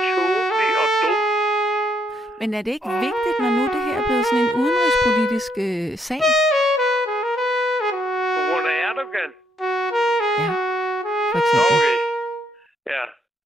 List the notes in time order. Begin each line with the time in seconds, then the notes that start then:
Already playing: F#4
0.51 A4
1.08 G#4
2.83 F#4
3.12 A#4
3.40 G#4
3.67 F#4
3.96 G#4
4.24 A#4
4.53 B4
6.21 D#5
6.52 C#5
6.78 B4
7.06 G#4
7.23 A#4
7.37 B4
7.81 G#4
7.92 F#4
9.60 F#4
9.92 A#4
10.20 G#4
10.48 F#4
11.05 G#4
11.32 A#4